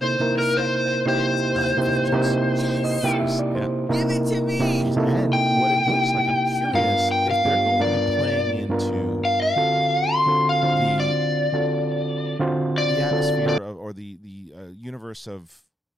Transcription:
Already playing: C3 A#3 D#4 E4 A4
0.01 C5
0.19 C3 A#3 D#4 E4 A#4
0.38 A#4
0.57 C5
1.06 C3 A#3 D#4 E4 G4 C5
1.77 C3 A#3 D#4 E4 G4
2.12 C3 A#3 D#4 E4 G4
2.84 D#5
3.03 C3 A#3 D#4 E4 G4 G5
3.20 E5
3.39 D5
3.55 C5
3.89 C3 A#3 D#4 E4 A#4
4.60 C3 A#3 D#4 E4 G4
4.96 C3 A#3 D#4 E4 A4
5.33 G5
5.86 C3 A#3 D#4 E4 G4
6.73 G2 B3 D4 F4 A#4 F5
7.11 G5
7.31 F5
7.44 G2 B3 D4 F4 G4
7.79 G2 B3 D4 F4 A#4 D5
8.69 G2 B3 D4 F4 A#4
9.25 F5
9.42 F5
9.56 D3 C4 F4 F#4 A4
10.13 C6
10.26 D3 C4 F4 F#4 A4
10.49 F5
10.63 D3 C4 F4 F#4 C5
11.00 D5
11.52 D3 C4 F4 F#4 A4
12.39 D3 C4 F4 F#4 C5
12.78 D5
13.11 D3 C4 F4 F#4 A4
13.45 D3 C4 F4 F#4 A4 D5

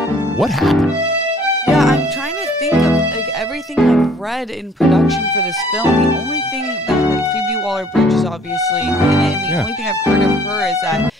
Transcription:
0.06 D2 D3 G3 A#3 D4 G4 A4 A5
0.61 G1 G2 E3 B3 D4 E4 G4
0.89 E5
1.41 G5
1.66 D2 D3 E3 B3 D4 E4 G4 F#5
1.93 E5
2.45 D5
2.70 E2 E3 G#3 B3 E4 G#4 E5
3.77 B1 B2 E3 G#3 B3 E4 G#4
4.80 E2 E3 A3 C#4 G4
5.09 G5
5.59 B5
5.84 E2 E3 A3 C#4 G4 A5
6.11 G5
6.63 E5
6.88 D2 D3 F#3 A3 D4 F#4 F#5
7.95 A1 A2 D3 F#3 A3 D4 F#4
8.48 F#5
8.81 E2
8.88 F2
8.94 F#2
9.00 G1 G2 D3 G3 B3 D4 G4 G5
9.80 A5
10.06 D2 D3 G3 B3 D4 G4 G5
10.60 F#5
10.86 E5
10.92 C#2
10.98 D2
11.04 D#2

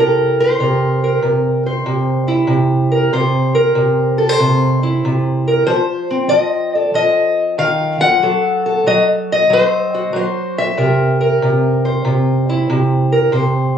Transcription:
Already playing: C3 G3 E4 A4 A#4
0.40 C5
0.60 C3 A#4
1.04 A#4
1.22 C3 A#4
1.66 C5
1.86 C3
2.28 E4
2.47 C3
2.92 A#4
3.13 C3 C5
3.55 A#4
3.75 C3
4.18 A4
4.29 C5
4.40 C3
4.83 E4
5.05 C3
5.48 A#4
5.67 F3 C5
6.11 C4
6.29 F3 D#5
6.75 A4 D5
6.94 F3 D#5
7.58 D#3 F5
8.00 F3 F#5
8.23 F#3 A4
8.66 A4
8.87 F#3 D#5
9.32 D#5
9.50 F#3 C5
9.94 F#4
10.13 F#3 C5
10.58 E5
10.78 C3 A#4
11.21 A#4
11.42 C3
11.85 C5
12.05 C3
12.49 E4
12.70 C3
13.12 A#4
13.32 C3 C5

